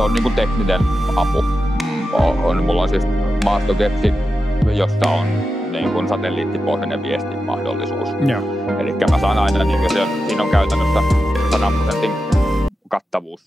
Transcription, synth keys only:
0.00 2.14 G3 medium
0.00 2.14 A#3 medium
0.00 2.15 D4 medium
0.00 2.16 F4 medium
2.16 4.97 G#3 medium
2.16 4.98 C4 medium
2.16 4.99 D#4 medium
2.22 5.00 G4 medium
5.02 5.83 A#3 medium
5.02 5.84 C4 medium
5.02 5.84 D#4 medium
5.02 5.84 F#4 medium
5.81 8.62 G2 medium
5.81 8.63 G#3 medium
5.81 8.63 B3 medium
5.85 8.64 D#4 medium
5.85 8.65 F4 medium
8.66 9.07 G2 medium
8.66 9.08 G#3 medium
8.66 9.08 B3 medium
8.66 9.08 D#4 medium
8.66 9.09 F4 medium
9.05 11.05 A#3 medium
9.05 11.06 D4 medium
9.05 11.07 D#4 medium
9.11 9.17 F4 medium
9.17 11.11 G4 medium
11.10 12.29 A#3 soft
11.10 12.32 D4 soft
11.10 12.33 D#4 soft
11.10 12.33 G4 medium
12.30 12.68 A#3 medium
12.30 12.68 C4 medium
12.30 12.68 D4 medium
12.35 12.68 G3 medium

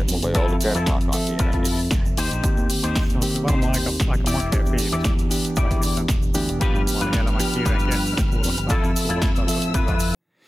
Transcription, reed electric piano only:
0.00 0.31 F3 medium
0.00 0.32 B3 medium
0.00 0.32 D4 medium
0.00 0.32 G4 medium
0.33 1.10 F3 medium
0.33 1.10 C4 medium
0.33 1.11 A4 loud
0.33 1.10 E5 medium
1.12 2.16 F3 medium
1.12 2.16 C4 medium
1.12 2.17 A4 medium
1.12 2.16 E5 medium
2.43 3.19 D#3 medium
2.43 3.19 A#3 medium
2.43 3.19 C4 medium
2.43 3.19 G4 medium
3.21 4.24 D#3 medium
3.21 4.25 A#3 medium
3.21 4.25 C4 medium
3.21 4.25 G4 medium
4.51 5.27 E3 medium
4.51 5.28 B3 medium
4.51 5.28 D4 medium
4.51 5.28 G4 medium
5.29 6.32 E3 medium
5.29 6.32 B3 medium
5.29 6.33 D4 medium
5.29 6.33 G4 medium
6.34 6.58 E3 medium
6.34 6.58 B3 medium
6.34 6.58 D4 medium
6.34 6.58 G4 loud
6.60 7.36 F3 medium
6.60 7.36 B3 medium
6.60 7.37 D4 medium
6.60 7.37 G4 medium
7.38 8.66 F3 medium
7.38 8.67 B3 medium
7.38 8.67 D4 medium
7.38 8.67 G4 medium
8.69 9.45 F3 medium
8.69 9.45 C4 medium
8.69 9.46 A4 medium
8.69 9.45 E5 medium
9.47 10.15 F3 medium
9.47 10.15 C4 medium
9.47 10.15 A4 medium
9.47 10.15 E5 medium

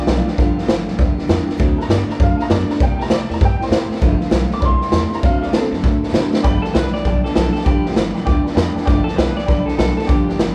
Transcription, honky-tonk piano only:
0.00 0.34 A3 medium
0.00 0.34 B3 medium
0.00 0.26 F4 medium
0.00 0.27 D5 medium
0.39 0.85 A3 medium
0.39 0.86 B3 medium
0.39 0.86 F4 medium
1.59 1.82 F#3 medium
1.59 1.82 C4 medium
1.59 1.82 E4 medium
1.82 1.91 A#5 loud
1.91 2.09 D5 medium
2.12 2.21 A#5 medium
2.23 2.40 F5 loud
2.42 2.51 A#5 loud
2.52 2.70 D5 loud
2.71 2.81 A#5 medium
2.80 3.03 A#3 medium
2.80 3.03 D4 medium
2.80 3.04 E4 medium
2.80 3.01 G5 loud
3.02 3.12 A#5 loud
3.14 3.31 D5 loud
3.34 3.43 A#5 medium
3.45 3.62 G5 loud
3.63 3.91 C5 medium
4.01 4.59 A3 medium
4.01 4.59 B3 medium
4.01 4.59 F4 medium
4.54 4.63 D6 loud
4.61 5.20 A#3 medium
4.61 5.21 D4 medium
4.61 5.21 E4 medium
4.61 4.63 B5 medium
4.65 4.93 C6 loud
4.96 5.13 C6 medium
5.15 5.24 A#5 medium
5.23 5.45 F#3 medium
5.23 5.46 C4 medium
5.23 5.46 E4 medium
5.23 5.43 F5 loud
5.45 5.54 D5 medium
5.56 5.73 C4 medium
5.56 5.74 A4 loud
6.43 6.55 D5 loud
6.43 6.56 G5 loud
6.43 6.56 B5 loud
6.63 6.70 D5 medium
6.63 6.70 G5 medium
6.63 6.71 A5 medium
6.75 6.87 D5 medium
6.75 6.87 G5 medium
6.75 6.88 B5 medium
6.93 7.00 D5 medium
6.93 7.01 G5 medium
6.93 7.01 B5 medium
7.06 7.17 D5 loud
7.06 7.18 G5 loud
7.06 7.18 A5 loud
7.24 7.31 D5 medium
7.24 7.31 G5 medium
7.24 7.32 D6 medium
7.35 7.47 D5 medium
7.35 7.47 G5 medium
7.35 7.48 A5 medium
7.55 7.62 D5 medium
7.55 7.62 G5 medium
7.55 7.63 D6 medium
7.66 7.77 D5 loud
7.66 7.78 G5 medium
7.66 7.78 B5 loud
7.85 7.92 D5 medium
7.85 7.92 G5 medium
7.85 7.93 B5 medium
7.95 8.07 D5 medium
7.95 8.08 G5 medium
7.95 8.08 B5 medium
8.14 8.21 D5 medium
8.14 8.22 G5 medium
8.14 8.22 B5 loud
8.25 8.38 D5 loud
8.25 8.38 G5 loud
8.25 8.38 D6 loud
8.43 8.51 D5 medium
8.43 8.52 G5 medium
8.43 8.55 A5 medium
8.43 8.52 B5 medium
8.54 8.67 D5 medium
8.54 8.74 G5 medium
8.54 8.68 B5 loud
8.74 8.82 D5 loud
8.74 8.83 G5 medium
8.74 8.83 A5 medium
8.85 8.98 D5 loud
8.85 8.98 G5 loud
8.85 8.99 D6 loud
9.05 9.12 D5 medium
9.05 9.13 G5 medium
9.05 9.14 A5 medium
9.16 9.29 D5 medium
9.16 9.29 G5 medium
9.16 9.30 B5 medium
9.35 9.43 D5 medium
9.35 9.43 G5 medium
9.35 9.44 B5 medium
9.46 9.59 D5 loud
9.46 9.59 G5 medium
9.46 9.60 B5 loud
9.67 9.74 D5 medium
9.67 9.74 G5 medium
9.76 9.89 D5 medium
9.76 9.90 G5 medium
9.76 9.90 B5 medium
9.95 10.03 D5 medium
9.95 10.04 G5 medium
9.95 10.04 B5 medium
10.06 10.19 D5 medium
10.06 10.20 G5 medium
10.06 10.20 D6 loud
10.27 10.35 D5 medium
10.27 10.35 G5 medium
10.27 10.36 A5 medium
10.39 10.51 D5 medium
10.39 10.51 G5 medium
10.39 10.52 B5 medium

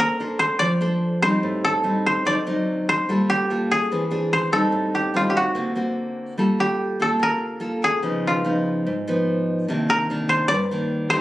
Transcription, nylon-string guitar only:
0.00 0.57 A#3 medium
0.00 0.15 D4 soft
0.00 0.15 A4 medium
0.00 0.16 C5 medium
0.20 0.60 D4 soft
0.20 0.60 A4 soft
0.20 0.61 C5 medium
0.61 1.41 F3 medium
0.81 1.19 D4 medium
0.81 1.19 A4 soft
0.81 1.19 C5 medium
1.22 1.81 G3 soft
1.22 1.81 C4 medium
1.22 1.81 D#4 medium
1.43 2.23 A2 medium
1.84 2.23 G3 soft
1.84 2.24 C4 medium
1.84 2.23 D#4 medium
2.25 3.06 D3 medium
2.25 2.37 F#3 soft
2.25 2.38 C4 medium
2.25 2.38 D#4 medium
2.47 3.05 F#3 medium
2.47 3.05 C4 medium
2.47 3.05 D#4 medium
3.09 3.89 G3 medium
3.09 3.46 A#3 medium
3.09 3.47 F4 medium
3.09 3.46 A4 medium
3.50 3.89 A#3 medium
3.50 3.89 F4 soft
3.50 3.89 A4 medium
3.91 4.52 E3 medium
3.91 4.03 C4 medium
3.91 4.03 D4 medium
3.91 4.03 G#4 medium
4.11 4.49 C4 soft
4.11 4.49 D4 medium
4.11 4.49 G#4 medium
4.52 5.11 G3 medium
4.52 5.11 C4 medium
4.52 5.11 D#4 medium
4.72 5.53 A2 medium
5.14 5.53 G3 soft
5.14 5.54 C4 medium
5.14 5.54 D#4 medium
5.55 6.35 D3 medium
5.55 5.72 A#3 medium
5.55 5.73 C4 soft
5.55 5.73 F#4 medium
5.75 6.34 A#3 medium
5.75 6.34 C4 medium
5.75 6.35 F#4 medium
6.38 7.18 G3 medium
6.38 6.97 A#3 soft
6.38 6.97 F4 medium
6.38 6.97 A4 medium
7.00 7.58 A#3 medium
7.00 7.58 F4 medium
7.20 8.00 D3 medium
7.60 7.99 A#3 medium
7.60 7.99 F4 medium
7.60 7.99 A4 medium
8.02 8.83 C#3 medium
8.02 8.41 F3 medium
8.02 8.41 B3 soft
8.02 8.41 D#4 medium
8.44 8.85 F3 medium
8.44 8.86 B3 soft
8.44 8.86 D#4 medium
8.86 9.66 G#2 medium
9.08 9.65 F3 medium
9.08 9.66 B3 medium
9.08 9.66 D#4 medium
9.68 10.49 C3 medium
9.68 10.06 D#3 soft
9.68 10.07 A#3 medium
9.68 10.07 D4 medium
10.10 10.51 D#3 medium
10.10 10.51 A#3 medium
10.10 10.51 D4 medium
10.50 11.21 G2 medium
10.71 11.09 D#3 medium
10.71 11.09 A#3 medium
10.71 11.10 D4 medium
11.13 11.21 A3 medium
11.13 11.21 D#4 medium
11.13 11.21 G4 medium

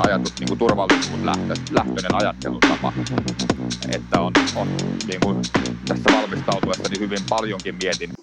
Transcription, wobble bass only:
0.04 0.89 B1 loud
0.91 1.51 F#1 loud
1.51 1.75 F1 loud
1.77 2.62 B1 medium
2.63 3.48 B1 loud
3.50 4.34 B1 loud
4.36 4.96 F#1 loud
4.96 5.21 F1 loud
5.22 6.07 B1 loud
6.30 6.93 F#1 loud
6.95 8.15 B1 medium

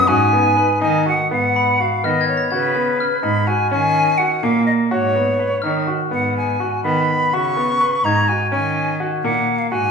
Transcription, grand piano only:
0.08 0.29 F#4 medium
0.33 0.54 B3 medium
0.57 0.78 B4 medium
0.82 1.03 D#4 medium
1.06 1.28 F#4 medium
1.31 1.74 B3 medium
1.80 2.01 F#4 medium
2.04 2.46 B3 medium
2.52 2.73 F#4 medium
2.75 2.97 B3 medium
2.99 3.20 B4 medium
3.23 3.44 D#4 medium
3.47 3.68 F#4 medium
3.71 4.13 C#4 medium
4.19 4.40 F#4 medium
4.43 4.85 A#3 medium
4.91 5.12 F#4 medium
5.15 5.36 B3 medium
5.39 5.60 B4 medium
5.63 5.85 D#4 medium
5.87 6.09 F#4 medium
6.11 6.54 B3 medium
6.60 6.81 F#4 medium
6.85 7.27 B3 medium
7.33 7.54 F#4 medium
7.57 7.78 B3 medium
7.81 8.02 B4 medium
8.05 8.26 D#4 medium
8.29 8.50 F#4 soft
8.52 8.94 C#4 medium
9.00 9.21 F#4 medium
9.24 9.66 A#3 medium
9.72 9.90 F#4 medium

